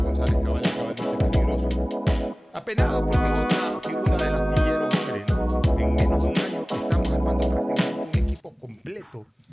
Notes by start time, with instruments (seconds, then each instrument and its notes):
Already playing: sub bass C#2, tonewheel organ G#3 B3 C#4 E4
0.27 kick, closed hi-hat
0.64 snare, closed hi-hat
0.97 tonewheel organ G#3 B3 C#4 E4, snare, closed hi-hat
1.20 sub bass B1, kick
1.33 kick, closed hi-hat
1.71 closed hi-hat
1.91 closed hi-hat
2.07 kick, snare
2.78 sub bass G#1, tonewheel organ G#3 B3 D#4 F#4, kick, closed hi-hat, shaker
3.13 tenor saxophone B3, kick, closed hi-hat, shaker
3.34 shaker
3.49 snare, closed hi-hat, shaker
3.83 tonewheel organ G#3 B3 D#4 F#4, closed hi-hat, shaker
4.06 sub bass G#1, kick, shaker
4.19 tenor saxophone D#4, closed hi-hat, shaker
4.56 tenor saxophone D#4, kick, closed hi-hat, shaker
4.91 snare, closed hi-hat, shaker
5.28 sub bass B1, tonewheel organ G#3 B3 D#4 F#4, kick, closed hi-hat, shaker
5.49 shaker
5.63 sub bass C#2, tonewheel organ G#3 B3 C#4 E4, kick, closed hi-hat, shaker
5.98 kick, closed hi-hat, shaker
6.20 shaker
6.35 snare, closed hi-hat, shaker
6.69 tonewheel organ G#3 B3 C#4 E4, snare, closed hi-hat, shaker
6.91 sub bass B1, kick, shaker
7.05 closed hi-hat, shaker
7.42 closed hi-hat, shaker
7.77 snare, closed hi-hat, shaker
8.14 sub bass C#2, kick, closed hi-hat, shaker
8.35 shaker